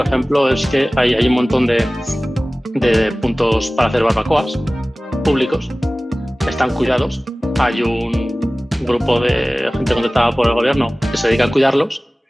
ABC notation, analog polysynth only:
X:1
M:4/4
L:1/16
Q:"Swing 16ths" 1/4=104
K:Fmix
V:1 name="Analog polysynth"
[E,DA] z [A,Gc] z [A,Gc]2 z6 [CAe]2 z2 | z16 | [G,EB] z [G,Ec] z [G,Ec]2 z6 [B,Ge]2 z2 | z16 |
[E,DA] z [A,Gc] z [CAe]2 z6 [Edg]2 z2 |]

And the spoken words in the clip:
ejemplo, es que hay, hay un montón de, de puntos para hacer barbacoas públicos, están cuidados. Hay un grupo de gente contratada por el gobierno que se dedica a cuidarlos